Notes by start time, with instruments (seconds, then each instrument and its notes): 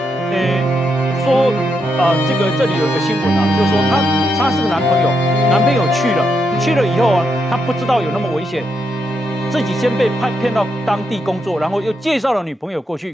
Already playing: cello C3, viola C3, violin F4 D5
0.19 viola F3
0.40 cello C3, viola G#3, violin C5
0.63 viola F3
0.88 viola C3
1.11 viola F3
1.34 viola G#3
1.58 viola F3
1.80 viola C3, cello C3, violin D#4 D#5
2.04 viola D#3
2.28 viola G3
2.51 viola D#3
2.74 viola C3, violin G#5
2.98 viola D#3
3.22 cello G2, viola G3, violin G5
3.47 viola D#3
3.72 viola C3
3.97 viola D#3
4.23 viola G3
4.50 viola D#3
4.77 viola C3, cello C3, violin F4 F5
5.05 viola F3
5.33 viola G#3
5.62 viola F3
5.91 viola C3, violin D5
6.22 viola F3
6.52 cello C3, viola G#3, violin C5
6.84 viola F3
7.17 viola C3
7.51 viola F3
7.87 viola G#3
8.23 viola F3
8.54 cello C3, viola G3, violin D#4 C5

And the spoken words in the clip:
呃，说呃，这个这里有一个新闻啊，就是说他他是个男朋友，男朋友去了。去了以后啊，他不知道有那么危险，自己先被派骗到当地工作，然后又介绍了女朋友过去。